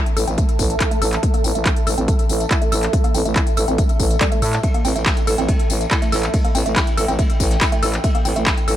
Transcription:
Already playing: ambient pad A4 E5 A5
0.06 closed hi-hat, tambourine
0.17 fm bass A1, synth arpeggio sound A4, open hi-hat, tambourine
0.28 fm bass A1, synth arpeggio sound C4, closed hi-hat, tambourine
0.38 synth arpeggio sound A3, kick, closed hi-hat, tambourine
0.49 closed hi-hat, tambourine
0.59 fm bass A1, kick, open hi-hat, tambourine
0.70 closed hi-hat, tambourine
0.80 synth arpeggio sound E4, kick, clap, closed hi-hat, tambourine
0.91 synth arpeggio sound A3, closed hi-hat, tambourine
1.02 fm bass A1, synth arpeggio sound A4, open hi-hat, tambourine
1.13 clap, closed hi-hat, tambourine
1.23 synth arpeggio sound A3, kick, closed hi-hat, tambourine
1.34 synth arpeggio sound A#3, closed hi-hat, tambourine
1.44 fm bass A1, synth arpeggio sound C4, open hi-hat, tambourine
1.55 fm bass A1, synth arpeggio sound A3, closed hi-hat, tambourine
1.66 synth arpeggio sound E4, kick, clap, closed hi-hat, tambourine
1.76 closed hi-hat, tambourine
1.87 fm bass A1, synth arpeggio sound A4, open hi-hat, tambourine
1.98 fm bass A1, synth arpeggio sound C4, closed hi-hat, tambourine
2.08 synth arpeggio sound A3, kick, closed hi-hat, tambourine
2.19 closed hi-hat, tambourine
2.29 fm bass A1, open hi-hat, tambourine
2.40 closed hi-hat, tambourine
2.51 synth arpeggio sound E4, kick, clap, closed hi-hat, tambourine
2.62 synth arpeggio sound A3, closed hi-hat, tambourine
2.72 fm bass A1, synth arpeggio sound A4, open hi-hat, tambourine
2.83 clap, closed hi-hat
2.93 synth arpeggio sound A3, kick, closed hi-hat, tambourine
3.04 synth arpeggio sound A#3, closed hi-hat, tambourine
3.14 fm bass A1, synth arpeggio sound C4, open hi-hat, tambourine
3.25 fm bass A1, synth arpeggio sound A3, closed hi-hat, tambourine
3.36 synth arpeggio sound E4, kick, clap, closed hi-hat, tambourine
3.47 closed hi-hat, tambourine
3.57 fm bass A1, synth arpeggio sound A4, open hi-hat, tambourine
3.68 fm bass A1, synth arpeggio sound C4, closed hi-hat, tambourine
3.78 synth arpeggio sound A3, kick, closed hi-hat, tambourine
3.89 closed hi-hat, tambourine
4.00 fm bass A1, kick, open hi-hat, tambourine
4.11 closed hi-hat, tambourine
4.21 synth arpeggio sound G3, kick, clap, closed hi-hat, tambourine
4.32 synth arpeggio sound A3, closed hi-hat, tambourine
4.42 fm bass A2, synth arpeggio sound A4, open hi-hat, tambourine
4.53 clap, closed hi-hat, tambourine
4.63 synth arpeggio sound A3, kick, closed hi-hat, ride, tambourine
4.74 synth arpeggio sound A#3, closed hi-hat, tambourine
4.84 fm bass A1, synth arpeggio sound C4, open hi-hat, ride, tambourine
4.96 fm bass A1, synth arpeggio sound A3, closed hi-hat, tambourine
5.06 synth arpeggio sound E4, kick, snare, clap, closed hi-hat, ride, tambourine
5.17 closed hi-hat, tambourine
5.27 fm bass A1, synth arpeggio sound A4, open hi-hat, ride, tambourine
5.38 fm bass A1, synth arpeggio sound C4, closed hi-hat, ride, tambourine
5.48 synth arpeggio sound A3, kick, closed hi-hat, ride, tambourine
5.59 closed hi-hat, tambourine
5.69 fm bass A1, open hi-hat, ride, tambourine
5.81 closed hi-hat, tambourine
5.90 synth arpeggio sound E4, kick, snare, clap, closed hi-hat, ride, tambourine
6.02 synth arpeggio sound A3, ambient pad G5, snare, closed hi-hat, tambourine
6.12 fm bass A1, synth arpeggio sound A4, snare, open hi-hat, ride, tambourine
6.23 clap, closed hi-hat, tambourine
6.33 synth arpeggio sound A3, kick, closed hi-hat, ride, tambourine
6.45 synth arpeggio sound A#3, closed hi-hat, tambourine
6.54 fm bass A1, synth arpeggio sound C4, open hi-hat, ride, tambourine
6.66 fm bass A1, synth arpeggio sound A3, closed hi-hat, tambourine
6.76 synth arpeggio sound E4, kick, snare, clap, closed hi-hat, ride, tambourine
6.87 closed hi-hat, tambourine
6.97 fm bass A1, synth arpeggio sound A4, open hi-hat, ride, tambourine
7.08 fm bass A1, synth arpeggio sound C4, closed hi-hat, tambourine
7.19 synth arpeggio sound A3, kick, closed hi-hat, ride, tambourine
7.30 closed hi-hat, ride, tambourine
7.40 fm bass A1, kick, open hi-hat, ride, tambourine
7.51 snare, closed hi-hat, tambourine
7.61 synth arpeggio sound E4, kick, snare, clap, closed hi-hat, ride, tambourine
7.72 synth arpeggio sound A3, closed hi-hat, ride, tambourine
7.82 fm bass A1, synth arpeggio sound A4, open hi-hat, ride, tambourine
7.93 clap, closed hi-hat, tambourine
8.04 synth arpeggio sound A3, kick, closed hi-hat, ride, tambourine
8.15 synth arpeggio sound A#3, closed hi-hat, tambourine
8.25 fm bass A1, synth arpeggio sound C4, open hi-hat, ride, tambourine
8.36 fm bass A1, synth arpeggio sound A3, closed hi-hat, tambourine
8.46 synth arpeggio sound E4, kick, snare, clap, closed hi-hat, ride, tambourine
8.57 closed hi-hat, tambourine
8.68 fm bass A1, synth arpeggio sound A4, open hi-hat, ride, tambourine

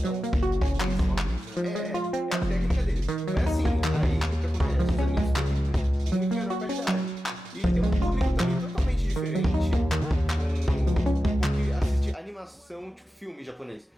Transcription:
0.04 synth pluck F#3, closed hi-hat
0.14 closed hi-hat
0.23 synth pluck A#3, closed hi-hat
0.33 808-style bass F#1, kick, closed hi-hat
0.42 synth pluck F#4, closed hi-hat
0.52 closed hi-hat
0.61 808-style bass F#1, synth pluck C#4, kick, closed hi-hat, open hi-hat
0.68 closed hi-hat
0.74 closed hi-hat
0.80 synth pluck F#3, clap
0.90 closed hi-hat
0.99 808-style bass F#1, kick, closed hi-hat
1.09 closed hi-hat
1.18 clap, closed hi-hat
1.28 808-style bass A#1, closed hi-hat
1.37 closed hi-hat
1.42 closed hi-hat
1.47 closed hi-hat
1.52 closed hi-hat
1.56 synth pluck F3, closed hi-hat
1.66 closed hi-hat
1.75 synth pluck G#3, closed hi-hat
1.85 closed hi-hat
1.94 synth pluck F4, closed hi-hat
2.04 closed hi-hat
2.13 synth pluck C4, closed hi-hat
2.32 synth pluck F3, clap, closed hi-hat
2.42 808-style bass F1, closed hi-hat
2.51 closed hi-hat
2.61 closed hi-hat
2.70 808-style bass F1, kick, closed hi-hat
2.80 closed hi-hat
2.89 closed hi-hat
2.96 808-style bass F#1, closed hi-hat
3.02 closed hi-hat
3.08 synth pluck D#3, closed hi-hat
3.18 closed hi-hat
3.27 synth pluck F#3, closed hi-hat
3.37 808-style bass D#2, kick, closed hi-hat
3.46 synth pluck D#4, closed hi-hat
3.56 closed hi-hat
3.65 808-style bass D#2, synth pluck A#3, kick, closed hi-hat
3.84 synth pluck D#3, clap, closed hi-hat
3.93 808-style bass D#3, closed hi-hat
4.03 808-style bass D#2, kick, closed hi-hat
4.13 closed hi-hat
4.22 clap, closed hi-hat
4.32 closed hi-hat
4.41 closed hi-hat
4.48 closed hi-hat
4.54 closed hi-hat
4.60 808-style bass C#2, synth pluck C#3, kick, closed hi-hat
4.70 closed hi-hat
4.79 synth pluck F3, closed hi-hat
4.89 808-style bass C#2, kick, closed hi-hat
4.98 synth pluck C#4, closed hi-hat
5.07 closed hi-hat
5.17 808-style bass C#2, synth pluck G#3, kick, closed hi-hat
5.36 synth pluck C#3, clap, closed hi-hat
5.45 closed hi-hat
5.55 closed hi-hat
5.64 closed hi-hat
5.74 808-style bass C#2, kick, closed hi-hat
5.84 closed hi-hat
5.93 closed hi-hat
5.99 closed hi-hat
6.06 closed hi-hat
6.12 synth pluck F#3, closed hi-hat
6.21 closed hi-hat
6.31 synth pluck A#3, closed hi-hat
6.41 closed hi-hat
6.50 synth pluck F#4, closed hi-hat
6.59 closed hi-hat
6.69 synth pluck C#4, closed hi-hat, open hi-hat
6.75 closed hi-hat
6.82 closed hi-hat
6.88 synth pluck F#3, clap, closed hi-hat
6.97 closed hi-hat
7.07 closed hi-hat
7.16 closed hi-hat
7.26 clap, closed hi-hat
7.36 closed hi-hat
7.45 closed hi-hat
7.50 closed hi-hat
7.54 closed hi-hat
7.59 closed hi-hat
7.64 808-style bass F1, synth pluck F3, kick, closed hi-hat
7.73 closed hi-hat
7.83 808-style bass C2, synth pluck G#3, closed hi-hat
7.92 808-style bass F1, kick, closed hi-hat
8.02 synth pluck F4, closed hi-hat
8.11 closed hi-hat
8.21 808-style bass F1, synth pluck C4, kick, closed hi-hat
8.40 808-style bass C3, synth pluck F3, clap, closed hi-hat
8.49 closed hi-hat
8.59 closed hi-hat
8.68 closed hi-hat
8.78 808-style bass F1, kick, closed hi-hat
8.88 closed hi-hat
8.97 closed hi-hat
9.03 808-style bass F#1, closed hi-hat
9.10 closed hi-hat
9.16 synth pluck D#3, closed hi-hat
9.25 closed hi-hat
9.35 synth pluck F#3, closed hi-hat
9.44 808-style bass D#2, kick, closed hi-hat
9.54 synth pluck D#4, closed hi-hat
9.63 closed hi-hat
9.73 808-style bass D#2, synth pluck A#3, kick, closed hi-hat
9.92 synth pluck D#3, clap, closed hi-hat
10.01 808-style bass D#3, closed hi-hat
10.11 808-style bass D#2, kick, closed hi-hat
10.20 closed hi-hat
10.30 clap, closed hi-hat
10.40 closed hi-hat
10.49 closed hi-hat
10.55 closed hi-hat
10.61 closed hi-hat
10.68 808-style bass C#2, synth pluck C#3, kick
10.77 closed hi-hat
10.87 synth pluck F3, closed hi-hat
10.96 808-style bass C#2, kick, closed hi-hat
11.06 synth pluck C#4, closed hi-hat
11.15 closed hi-hat
11.24 808-style bass C#2, synth pluck G#3, kick, closed hi-hat
11.44 synth pluck C#3, clap, closed hi-hat
11.53 closed hi-hat
11.63 closed hi-hat
11.72 closed hi-hat
11.82 808-style bass C#2, kick, closed hi-hat
11.91 closed hi-hat
12.01 closed hi-hat
12.07 closed hi-hat

